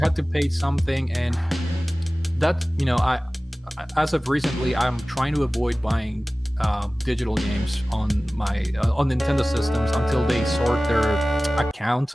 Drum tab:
HH |x-xxxxxxx-xxxxxx|x-xxxxxxx-xxxxxx|x-xxxxxxx-xxxxxx|x-xxxxxxx-xxxxxx|
SD |--------o-------|--------o-------|--------o-------|--------o-------|
BD |o---o-----------|o---------------|o---o-------o---|o---------------|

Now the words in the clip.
had to pay something and that you know i as of recently i'm trying to avoid buying uh, digital games on my uh, on nintendo systems until they sort their accounts